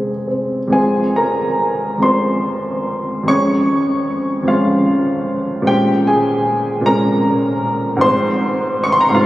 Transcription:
Already playing: F2 C3 G#3 C4 G#4 F5
0.27 C4
0.68 F2 G#3
0.72 C4 F4 G#4 G#5
1.16 A#4 A#5
1.98 F2 G#3
2.02 C4 F4 C5 C6
3.23 F2 F3 G#3
3.28 C#4 C#5 C#6
4.43 F2 F3 G#3
4.48 C#4 F4 F5
5.62 A#2 F3 G#3
5.67 C#4 G4 G5
6.07 G#4 G#5
6.81 A#2 F3
6.85 G#3 C#4 A#4 A#5
7.97 G#2 F3 G#3
8.01 C4 C5 C6
8.84 C#6
8.92 C6
9.01 A#5
9.09 G#2 F3 C6
9.13 G#3 C4 F4 F5

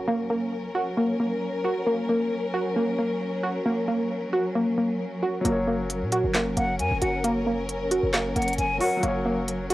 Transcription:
Already playing: F#3 C#4 F#4 A#4
0.08 A#3
0.30 A#3
0.75 F#4
0.97 A#3
1.20 A#3
1.65 F#4
1.87 A#3
2.09 A#3
2.54 F#4
2.76 A#3
2.99 A#3
3.43 F#4
3.66 A#3
3.88 A#3
4.33 F#4
4.55 A#3
4.78 A#3
5.23 F#4
5.41 F#1 F#3 F#4
5.45 A#3 C#4 A#4, closed hi-hat
5.52 C#5
5.67 A#3
5.90 closed hi-hat
6.02 A#2
6.12 F#4, closed hi-hat
6.24 F#1
6.34 A#3, snare, clap, closed hi-hat
6.46 F1
6.57 F#1 A#3 F#5, closed hi-hat
6.79 F#2 G#5, closed hi-hat
6.91 F#1
7.02 F#1 F#4 F#5, closed hi-hat
7.24 A#3, closed hi-hat
7.47 A#3
7.69 closed hi-hat
7.91 F#4, closed hi-hat
8.03 F#1
8.13 A#3, snare, clap, closed hi-hat
8.36 F#1 A#3 F#5, closed hi-hat
8.42 closed hi-hat
8.48 closed hi-hat
8.53 closed hi-hat
8.58 F#1 G#5, closed hi-hat
8.78 F#3 F#4 A#4 F#5, open hi-hat
8.84 C#5
8.97 F#3 F#4
9.03 F#1 F#3 A#3 A#4, closed hi-hat
9.08 C#5
9.26 A#3
9.48 closed hi-hat

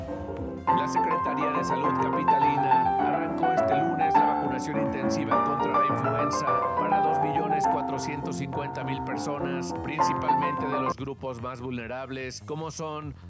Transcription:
0.08 G1 G2 C5
0.28 A#4
0.38 E3 G3 C4
0.48 C5
0.67 F1 F2 C5 A5 C6
0.96 F3 A3 C4 A4 A5
1.11 C5 C6
1.26 C2 C3
1.41 D5 D6
1.54 F3 A3 C4 C5 C6
1.70 A#4 A#5
1.84 F1 F2 C5 C6
1.99 A#4 A#5
2.13 F3 A3 C4 C5 C6
2.28 A4 A5
2.41 C2 C3 A4 A5
2.57 G4 G5
2.71 F3 A3 C4 A4 A5
2.85 G4 G5
2.99 D2 D3 F#4 F#5
3.13 E4 E5
3.28 F#3 C4 D4
3.43 F#4 F#5
3.57 A1 A2 E4 E5
3.71 F#4 F#5
3.86 F#3 C4 D4
4.01 G4 G5
4.15 D2 D3 A4 F#5 A5
4.45 F#3 C4 D4
4.73 A1 A2
5.03 A1 A2
5.31 A#1 A#2 D5 A#5 D6
5.59 G3 A#3 D4 A#4 A#5
5.74 D5 D6
5.89 A#1 A#2
6.04 E5 E6
6.19 G3 A#3 D4 D5 D6
6.33 C5 C6
6.47 B1 B2 D5 D6
6.62 C5 C6
6.77 F3 G#3 D4 B4 B5
6.91 G4 G5
7.06 B1 B2
7.21 G#4 G#5
7.35 F3 G#3 D4 G#4 G#5
7.50 G4 G5
7.64 C2 C3 A4 F5 A5
7.93 C2 C3
8.22 F3 A3 C4
8.52 C2 C3
8.81 C2 C3
9.11 D2 D3
9.40 F2 F3
9.69 E2 E3
9.98 F1 F2 C5 A5 C6
10.28 F3 A3 C4 A4 A5
10.42 C5 C6
10.57 C2 C3
10.72 D5 D6
10.86 F3 A3 C4 C5 C6

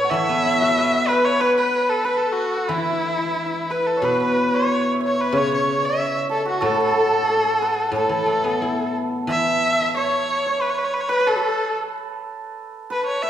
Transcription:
Already playing: A2 A4 B4 C#5
0.04 F#5
0.10 E3 E5
0.14 E5
0.29 B3
0.46 E4
0.62 F#4
0.78 B4
1.08 B4
1.24 C#5
1.40 B4
1.57 B4
1.89 A4
2.04 B4
2.16 A4
2.22 A4
2.32 F#4
2.68 E3 E4
2.72 E4
2.77 E4
2.85 E4
2.92 E4
3.02 E4
3.10 E4
3.17 E4
3.23 E4
3.31 E4
3.37 E4
3.45 E4
3.54 E4
3.70 B4
3.87 A4
3.97 C#5
4.02 B2 B4
4.20 B4
4.54 C#5
4.94 E5
5.00 C#5
5.07 C#5
5.18 B4
5.32 C#3 C#5
5.37 C#5
5.54 C#5
5.85 E5
6.29 A4
6.42 F#4 A4
6.46 F#4
6.61 A2 A4
6.65 A4
6.74 A4
6.80 A4
6.89 A4
6.97 A4
7.07 A4
7.14 A4
7.23 A4
7.30 A4
7.37 A4
7.45 A4
7.62 B4
7.92 A2
7.96 A4
8.09 E3
8.26 A3
8.44 B3
8.62 E4
9.27 E3 E5
9.80 E5
9.97 C#5
10.46 C#5
10.61 B4
10.69 C#5
10.78 B4
10.84 C#5
10.93 B4
11.00 C#5
11.09 B4
11.20 B4
11.27 A4
11.36 F#4
11.42 A4
12.90 B4
13.06 C#5
13.21 E5

